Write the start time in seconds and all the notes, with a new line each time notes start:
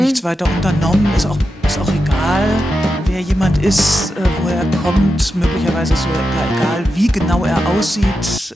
0.45 G1 G2 D3, kick, ride
0.58 G1 G2 D3
0.69 G1 G2 D3, ride
0.81 G1 G2 D3
0.93 snare, ride
1.04 A#1 A#2 F3
1.17 G1 G2 D3, kick, ride
1.40 kick, ride
1.63 G1 G2 D3, kick, ride
1.76 G1 G2 D3
1.87 G1 G2 D3, snare, ride
2.11 F1 F2 C3 F3, kick, ride
2.25 snare
2.35 ride
2.59 ride
2.70 D#2 D#3 A#3 D#4
2.83 snare, ride
3.06 kick, ride
3.30 kick, ride
3.42 G1 G2 D3
3.54 kick, ride
3.66 G1 G2 D3
3.78 G1 G2 D3 G3, snare, ride
4.02 muted distorted electric guitar stroke, muted overdriven electric guitar stroke, ride
4.25 D#2 D#3 A#3, kick, ride
4.37 D#2 D#3 A#3
4.49 D#2 D#3 A#3, ride
4.61 D#2 D#3 A#3
4.72 snare, ride
4.85 F2 F3 C4, snare
4.96 D#2 D#3 A#3, kick, ride
5.20 kick, ride
5.44 D#2 D#3 A#3, kick, ride
5.56 D#2 D#3 A#3
5.67 D#2 D#3 A#3, snare, ride
5.91 C2 C3 G3 C4, kick, ride
6.15 ride
6.38 ride
6.49 A#2 A#3 F4 A#4
6.62 snare, ride
6.85 kick, ride
7.09 kick, ride
7.21 D#2 D#3 A#3
7.32 kick, ride
7.44 D#2 D#3 A#3
7.56 D#2 D#3 A#3 D#4, snare, ride
7.79 muted fingered electric bass stroke, muted distorted electric guitar stroke, muted overdriven electric guitar stroke, ride
8.02 A#1 A#2 F3, kick, ride
8.15 A#1 A#2 F3
8.26 A#1 A#2 F3, ride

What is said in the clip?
nichts weiter unternommen, ist auch, ist auch egal, wer jemand ist, äh, woher er kommt, möglicherweise ist sogar egal, wie genau er aussieht.